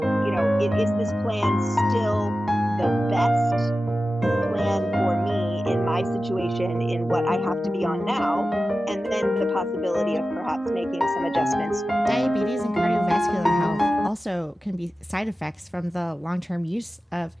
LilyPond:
<<
  \new Staff \with { instrumentName = "Grand piano" } { \time 2/4 \key aes \major \tempo 4 = 86 << { c''8 des''8 ees''4 | \key ees \major c'''8 bes''4 aes''8 | g''8 f''8 d''8 r8 | c''16 d''16 ees''8 f''8 ees''8 |
g'4 r4 | bes'4. f''8 | ees''16 d''8 c''16 bes'4 | ees''4. bes''8 |
aes''16 g''8 f''16 ees''4 | f''8 aes''8 bes''8 aes''8 | } \\ { <c' ees'>2 | <c' f'>2 | <bes d'>2 | <bes ees'>4 <c' ees'>4 |
<bes ees'>4 <bes f'>4 | r2 | r2 | r2 |
r2 | r2 | } >> }
  \new Staff \with { instrumentName = "Grand piano" } { \clef bass \time 2/4 \key aes \major aes,8 aes,8 aes,8 aes,8 | \key ees \major aes,8 aes,8 aes,8 aes,8 | bes,8 bes,8 bes,8 bes,8 | g,8 g,8 aes,8 aes,8 |
bes,8 bes,8 bes,8 bes,8 | ees16 g16 ees'16 g16 f16 aes16 d'16 aes16 | g16 bes16 ees'16 bes16 g16 ees'16 bes16 ees'16 | aes16 c'16 ees'16 c'16 bes16 des'16 g'16 des'16 |
c16 aes16 aes'16 aes16 c16 c'16 aes'16 aes16 | f16 aes16 f'16 aes16 f16 aes16 d'16 aes16 | }
>>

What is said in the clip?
you know it, is this plan still the best plan for me in my situation in what I have to be on now and then the possibility of perhaps making some adjustments. Diabetes and cardiovascular health also can be side effects from the long term use of